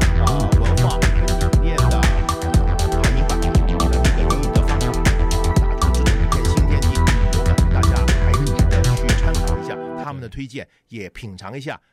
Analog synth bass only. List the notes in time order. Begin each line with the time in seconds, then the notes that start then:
0.15 E1
0.52 E1
0.90 E1
1.16 E1
1.53 E1
1.78 B1
2.16 D1
2.54 E1
2.92 E1
3.17 E1
3.55 E1
3.80 B1
4.18 E1
4.56 E1
4.94 E1
5.19 E1
5.56 E1
5.82 B1
6.20 E1
6.57 E1
6.95 E1
7.21 E1
7.58 E1
7.83 B1
8.21 E1
8.59 E1
8.97 E1
9.22 E1